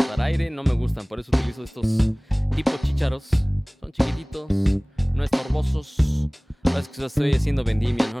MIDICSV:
0, 0, Header, 1, 4, 480
1, 0, Start_track
1, 0, Tempo, 666667
1, 474, Time_signature, 4, 2, 24, 8
1, 5846, End_track
2, 0, Start_track
2, 0, Title_t, "Fingered electric bass"
2, 0, Program_c, 0, 33
2, 123, Note_on_c, 0, 37, 76
2, 306, Note_off_c, 0, 37, 0
2, 475, Note_on_c, 0, 33, 90
2, 657, Note_off_c, 0, 33, 0
2, 953, Note_on_c, 0, 37, 77
2, 1053, Note_off_c, 0, 37, 0
2, 1318, Note_on_c, 0, 45, 90
2, 1503, Note_off_c, 0, 45, 0
2, 1662, Note_on_c, 0, 31, 94
2, 1849, Note_off_c, 0, 31, 0
2, 2039, Note_on_c, 0, 37, 90
2, 2224, Note_off_c, 0, 37, 0
2, 2393, Note_on_c, 0, 31, 88
2, 2576, Note_off_c, 0, 31, 0
2, 2875, Note_on_c, 0, 34, 85
2, 2974, Note_off_c, 0, 34, 0
2, 3240, Note_on_c, 0, 43, 99
2, 3424, Note_off_c, 0, 43, 0
2, 3588, Note_on_c, 0, 29, 89
2, 3773, Note_off_c, 0, 29, 0
2, 3959, Note_on_c, 0, 36, 81
2, 4143, Note_off_c, 0, 36, 0
2, 4312, Note_on_c, 0, 38, 89
2, 4495, Note_off_c, 0, 38, 0
2, 4787, Note_on_c, 0, 41, 85
2, 4888, Note_off_c, 0, 41, 0
2, 5162, Note_on_c, 0, 50, 95
2, 5246, Note_off_c, 0, 50, 0
2, 5273, Note_on_c, 0, 33, 101
2, 5455, Note_off_c, 0, 33, 0
2, 5513, Note_on_c, 0, 31, 89
2, 5695, Note_off_c, 0, 31, 0
2, 5846, End_track
3, 0, Start_track
3, 0, Title_t, "Muted fingered electric bass strokes"
3, 845, Note_on_c, 9, 29, 36
3, 917, Note_off_c, 9, 29, 0
3, 1188, Note_on_c, 9, 29, 35
3, 1260, Note_off_c, 9, 29, 0
3, 1910, Note_on_c, 9, 29, 35
3, 1982, Note_off_c, 9, 29, 0
3, 2761, Note_on_c, 9, 29, 37
3, 2833, Note_off_c, 9, 29, 0
3, 3110, Note_on_c, 9, 29, 37
3, 3182, Note_off_c, 9, 29, 0
3, 3826, Note_on_c, 9, 29, 34
3, 3898, Note_off_c, 9, 29, 0
3, 4681, Note_on_c, 9, 29, 31
3, 4753, Note_off_c, 9, 29, 0
3, 5033, Note_on_c, 9, 29, 36
3, 5105, Note_off_c, 9, 29, 0
3, 5758, Note_on_c, 9, 29, 32
3, 5830, Note_off_c, 9, 29, 0
3, 5846, End_track
4, 0, Start_track
4, 0, Title_t, "Drums"
4, 0, Note_on_c, 9, 38, 109
4, 71, Note_off_c, 9, 38, 0
4, 239, Note_on_c, 9, 42, 55
4, 311, Note_off_c, 9, 42, 0
4, 475, Note_on_c, 9, 42, 77
4, 476, Note_on_c, 9, 36, 105
4, 547, Note_off_c, 9, 42, 0
4, 548, Note_off_c, 9, 36, 0
4, 718, Note_on_c, 9, 42, 64
4, 790, Note_off_c, 9, 42, 0
4, 957, Note_on_c, 9, 36, 75
4, 957, Note_on_c, 9, 42, 86
4, 957, Note_on_c, 9, 54, 103
4, 962, Note_on_c, 9, 38, 107
4, 1029, Note_off_c, 9, 36, 0
4, 1029, Note_off_c, 9, 42, 0
4, 1029, Note_off_c, 9, 54, 0
4, 1034, Note_off_c, 9, 38, 0
4, 1198, Note_on_c, 9, 42, 62
4, 1270, Note_off_c, 9, 42, 0
4, 1435, Note_on_c, 9, 42, 89
4, 1436, Note_on_c, 9, 36, 79
4, 1507, Note_off_c, 9, 42, 0
4, 1508, Note_off_c, 9, 36, 0
4, 1677, Note_on_c, 9, 42, 62
4, 1749, Note_off_c, 9, 42, 0
4, 1810, Note_on_c, 9, 38, 32
4, 1882, Note_off_c, 9, 38, 0
4, 1916, Note_on_c, 9, 42, 85
4, 1916, Note_on_c, 9, 54, 101
4, 1920, Note_on_c, 9, 38, 101
4, 1988, Note_off_c, 9, 42, 0
4, 1988, Note_off_c, 9, 54, 0
4, 1992, Note_off_c, 9, 38, 0
4, 2159, Note_on_c, 9, 42, 58
4, 2231, Note_off_c, 9, 42, 0
4, 2395, Note_on_c, 9, 42, 84
4, 2397, Note_on_c, 9, 36, 104
4, 2467, Note_off_c, 9, 42, 0
4, 2469, Note_off_c, 9, 36, 0
4, 2640, Note_on_c, 9, 42, 59
4, 2712, Note_off_c, 9, 42, 0
4, 2877, Note_on_c, 9, 36, 74
4, 2879, Note_on_c, 9, 42, 77
4, 2879, Note_on_c, 9, 54, 107
4, 2883, Note_on_c, 9, 38, 102
4, 2949, Note_off_c, 9, 36, 0
4, 2951, Note_off_c, 9, 42, 0
4, 2951, Note_off_c, 9, 54, 0
4, 2955, Note_off_c, 9, 38, 0
4, 3116, Note_on_c, 9, 42, 58
4, 3188, Note_off_c, 9, 42, 0
4, 3354, Note_on_c, 9, 42, 78
4, 3356, Note_on_c, 9, 36, 84
4, 3426, Note_off_c, 9, 42, 0
4, 3428, Note_off_c, 9, 36, 0
4, 3593, Note_on_c, 9, 42, 60
4, 3665, Note_off_c, 9, 42, 0
4, 3835, Note_on_c, 9, 42, 73
4, 3835, Note_on_c, 9, 54, 100
4, 3839, Note_on_c, 9, 38, 100
4, 3907, Note_off_c, 9, 42, 0
4, 3907, Note_off_c, 9, 54, 0
4, 3911, Note_off_c, 9, 38, 0
4, 4075, Note_on_c, 9, 42, 55
4, 4147, Note_off_c, 9, 42, 0
4, 4315, Note_on_c, 9, 42, 79
4, 4316, Note_on_c, 9, 36, 105
4, 4387, Note_off_c, 9, 42, 0
4, 4388, Note_off_c, 9, 36, 0
4, 4559, Note_on_c, 9, 42, 59
4, 4631, Note_off_c, 9, 42, 0
4, 4796, Note_on_c, 9, 42, 84
4, 4796, Note_on_c, 9, 54, 112
4, 4800, Note_on_c, 9, 38, 106
4, 4868, Note_off_c, 9, 42, 0
4, 4868, Note_off_c, 9, 54, 0
4, 4872, Note_off_c, 9, 38, 0
4, 5038, Note_on_c, 9, 42, 59
4, 5110, Note_off_c, 9, 42, 0
4, 5275, Note_on_c, 9, 42, 85
4, 5276, Note_on_c, 9, 36, 91
4, 5347, Note_off_c, 9, 42, 0
4, 5348, Note_off_c, 9, 36, 0
4, 5516, Note_on_c, 9, 42, 62
4, 5588, Note_off_c, 9, 42, 0
4, 5649, Note_on_c, 9, 38, 29
4, 5721, Note_off_c, 9, 38, 0
4, 5754, Note_on_c, 9, 42, 78
4, 5754, Note_on_c, 9, 54, 106
4, 5759, Note_on_c, 9, 38, 109
4, 5826, Note_off_c, 9, 42, 0
4, 5826, Note_off_c, 9, 54, 0
4, 5831, Note_off_c, 9, 38, 0
4, 5846, End_track
0, 0, End_of_file